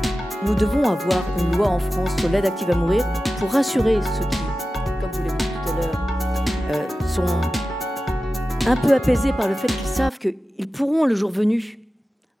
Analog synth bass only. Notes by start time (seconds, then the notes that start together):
Already playing: E1
0.46 B1
1.27 F#1
1.38 B1
1.65 F#1
2.72 A1
3.79 F#1
4.75 E1
5.13 F#1
5.93 B1
7.01 D#2
8.08 E1
9.04 B1
9.84 F#1
9.96 B1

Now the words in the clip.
Nous devons avoir une loi en France sur l'aide active à mourir pour rassurer ceux qui, comme vous l'avez dit tout à l'heure, euh, sont un peu apaisés par le fait qu'ils savent qu'ils pourront, le jour venu,